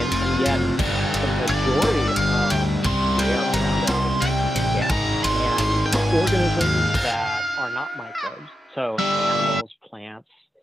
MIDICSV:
0, 0, Header, 1, 6, 480
1, 0, Start_track
1, 0, Tempo, 682594
1, 560, Time_signature, 6, 3, 24, 8
1, 6763, End_track
2, 0, Start_track
2, 0, Title_t, "Lead electric guitar"
2, 0, Program_c, 0, 29
2, 0, Note_on_c, 0, 65, 77
2, 523, Note_off_c, 0, 65, 0
2, 1052, Note_on_c, 0, 74, 91
2, 1449, Note_off_c, 0, 74, 0
2, 1459, Note_on_c, 0, 76, 72
2, 1515, Note_off_c, 0, 76, 0
2, 1521, Note_on_c, 0, 77, 79
2, 1764, Note_off_c, 0, 77, 0
2, 1767, Note_on_c, 0, 79, 98
2, 1831, Note_off_c, 0, 79, 0
2, 2011, Note_on_c, 0, 84, 100
2, 2230, Note_off_c, 0, 84, 0
2, 2246, Note_on_c, 0, 79, 107
2, 2484, Note_on_c, 0, 82, 96
2, 2491, Note_off_c, 0, 79, 0
2, 2728, Note_off_c, 0, 82, 0
2, 2730, Note_on_c, 0, 84, 105
2, 2962, Note_on_c, 0, 79, 89
2, 2974, Note_off_c, 0, 84, 0
2, 3365, Note_off_c, 0, 79, 0
2, 3389, Note_on_c, 0, 81, 81
2, 3441, Note_off_c, 0, 81, 0
2, 3451, Note_on_c, 0, 82, 91
2, 3682, Note_off_c, 0, 82, 0
2, 3684, Note_on_c, 0, 84, 105
2, 4119, Note_on_c, 0, 79, 76
2, 4127, Note_off_c, 0, 84, 0
2, 4165, Note_off_c, 0, 79, 0
2, 4179, Note_on_c, 0, 80, 90
2, 4410, Note_off_c, 0, 80, 0
2, 4413, Note_on_c, 0, 79, 80
2, 4631, Note_off_c, 0, 79, 0
2, 4648, Note_on_c, 0, 77, 82
2, 5816, Note_off_c, 0, 77, 0
2, 6319, Note_on_c, 0, 76, 104
2, 6763, Note_off_c, 0, 76, 0
2, 6763, End_track
3, 0, Start_track
3, 0, Title_t, "Clean electric guitar"
3, 0, Program_c, 1, 27
3, 0, Note_on_c, 1, 41, 79
3, 0, Note_on_c, 1, 53, 68
3, 0, Note_on_c, 1, 57, 74
3, 69, Note_on_c, 1, 60, 74
3, 305, Note_off_c, 1, 57, 0
3, 314, Note_off_c, 1, 41, 0
3, 314, Note_on_c, 1, 57, 66
3, 555, Note_off_c, 1, 60, 0
3, 556, Note_off_c, 1, 53, 0
3, 557, Note_off_c, 1, 57, 0
3, 6763, End_track
4, 0, Start_track
4, 0, Title_t, "Overdriven electric guitar"
4, 0, Program_c, 2, 29
4, 0, Note_on_c, 2, 41, 82
4, 0, Note_on_c, 2, 48, 86
4, 0, Note_on_c, 2, 53, 101
4, 541, Note_off_c, 2, 41, 0
4, 545, Note_off_c, 2, 48, 0
4, 549, Note_on_c, 2, 43, 93
4, 551, Note_off_c, 2, 53, 0
4, 557, Note_on_c, 2, 50, 83
4, 566, Note_on_c, 2, 55, 93
4, 1982, Note_off_c, 2, 43, 0
4, 1986, Note_off_c, 2, 50, 0
4, 1990, Note_off_c, 2, 55, 0
4, 1992, Note_on_c, 2, 48, 92
4, 2000, Note_on_c, 2, 55, 101
4, 2009, Note_on_c, 2, 60, 90
4, 3423, Note_off_c, 2, 48, 0
4, 3428, Note_off_c, 2, 55, 0
4, 3440, Note_on_c, 2, 44, 92
4, 3445, Note_on_c, 2, 51, 97
4, 3451, Note_on_c, 2, 56, 97
4, 4470, Note_off_c, 2, 60, 0
4, 4866, Note_off_c, 2, 44, 0
4, 4869, Note_off_c, 2, 51, 0
4, 4872, Note_off_c, 2, 56, 0
4, 6319, Note_on_c, 2, 43, 91
4, 6330, Note_on_c, 2, 50, 93
4, 6336, Note_on_c, 2, 55, 94
4, 6763, Note_off_c, 2, 43, 0
4, 6763, Note_off_c, 2, 50, 0
4, 6763, Note_off_c, 2, 55, 0
4, 6763, End_track
5, 0, Start_track
5, 0, Title_t, "Picked electric bass"
5, 0, Program_c, 3, 34
5, 80, Note_on_c, 3, 29, 95
5, 247, Note_off_c, 3, 29, 0
5, 324, Note_on_c, 3, 30, 91
5, 491, Note_off_c, 3, 30, 0
5, 556, Note_on_c, 3, 31, 86
5, 725, Note_off_c, 3, 31, 0
5, 803, Note_on_c, 3, 31, 83
5, 970, Note_off_c, 3, 31, 0
5, 1047, Note_on_c, 3, 31, 88
5, 1213, Note_off_c, 3, 31, 0
5, 1285, Note_on_c, 3, 31, 101
5, 1451, Note_off_c, 3, 31, 0
5, 1526, Note_on_c, 3, 31, 93
5, 1692, Note_off_c, 3, 31, 0
5, 1769, Note_on_c, 3, 38, 93
5, 1934, Note_off_c, 3, 38, 0
5, 2002, Note_on_c, 3, 36, 86
5, 2337, Note_off_c, 3, 36, 0
5, 2485, Note_on_c, 3, 31, 94
5, 2652, Note_off_c, 3, 31, 0
5, 2729, Note_on_c, 3, 36, 99
5, 2894, Note_off_c, 3, 36, 0
5, 2966, Note_on_c, 3, 36, 92
5, 3133, Note_off_c, 3, 36, 0
5, 3203, Note_on_c, 3, 33, 84
5, 3371, Note_off_c, 3, 33, 0
5, 3444, Note_on_c, 3, 32, 94
5, 3611, Note_off_c, 3, 32, 0
5, 3687, Note_on_c, 3, 32, 92
5, 3853, Note_off_c, 3, 32, 0
5, 3928, Note_on_c, 3, 32, 90
5, 4094, Note_off_c, 3, 32, 0
5, 4167, Note_on_c, 3, 32, 91
5, 4333, Note_off_c, 3, 32, 0
5, 4409, Note_on_c, 3, 32, 93
5, 4574, Note_off_c, 3, 32, 0
5, 4645, Note_on_c, 3, 39, 89
5, 4812, Note_off_c, 3, 39, 0
5, 6763, End_track
6, 0, Start_track
6, 0, Title_t, "Drums"
6, 81, Note_on_c, 9, 51, 75
6, 151, Note_off_c, 9, 51, 0
6, 320, Note_on_c, 9, 51, 69
6, 391, Note_off_c, 9, 51, 0
6, 555, Note_on_c, 9, 49, 99
6, 556, Note_on_c, 9, 36, 117
6, 626, Note_off_c, 9, 36, 0
6, 626, Note_off_c, 9, 49, 0
6, 800, Note_on_c, 9, 51, 71
6, 870, Note_off_c, 9, 51, 0
6, 1036, Note_on_c, 9, 51, 70
6, 1106, Note_off_c, 9, 51, 0
6, 1278, Note_on_c, 9, 51, 94
6, 1285, Note_on_c, 9, 38, 99
6, 1349, Note_off_c, 9, 51, 0
6, 1356, Note_off_c, 9, 38, 0
6, 1519, Note_on_c, 9, 51, 70
6, 1589, Note_off_c, 9, 51, 0
6, 1759, Note_on_c, 9, 51, 65
6, 1829, Note_off_c, 9, 51, 0
6, 1999, Note_on_c, 9, 51, 92
6, 2000, Note_on_c, 9, 36, 113
6, 2069, Note_off_c, 9, 51, 0
6, 2070, Note_off_c, 9, 36, 0
6, 2242, Note_on_c, 9, 51, 75
6, 2312, Note_off_c, 9, 51, 0
6, 2485, Note_on_c, 9, 51, 76
6, 2556, Note_off_c, 9, 51, 0
6, 2723, Note_on_c, 9, 51, 91
6, 2730, Note_on_c, 9, 38, 102
6, 2793, Note_off_c, 9, 51, 0
6, 2800, Note_off_c, 9, 38, 0
6, 2965, Note_on_c, 9, 51, 75
6, 3036, Note_off_c, 9, 51, 0
6, 3203, Note_on_c, 9, 51, 71
6, 3274, Note_off_c, 9, 51, 0
6, 3442, Note_on_c, 9, 51, 96
6, 3443, Note_on_c, 9, 36, 118
6, 3512, Note_off_c, 9, 51, 0
6, 3513, Note_off_c, 9, 36, 0
6, 3685, Note_on_c, 9, 51, 83
6, 3755, Note_off_c, 9, 51, 0
6, 3925, Note_on_c, 9, 51, 78
6, 3995, Note_off_c, 9, 51, 0
6, 4165, Note_on_c, 9, 51, 103
6, 4172, Note_on_c, 9, 38, 118
6, 4235, Note_off_c, 9, 51, 0
6, 4242, Note_off_c, 9, 38, 0
6, 4410, Note_on_c, 9, 51, 81
6, 4480, Note_off_c, 9, 51, 0
6, 4645, Note_on_c, 9, 51, 74
6, 4715, Note_off_c, 9, 51, 0
6, 4882, Note_on_c, 9, 36, 103
6, 4885, Note_on_c, 9, 49, 97
6, 4953, Note_off_c, 9, 36, 0
6, 4955, Note_off_c, 9, 49, 0
6, 6763, End_track
0, 0, End_of_file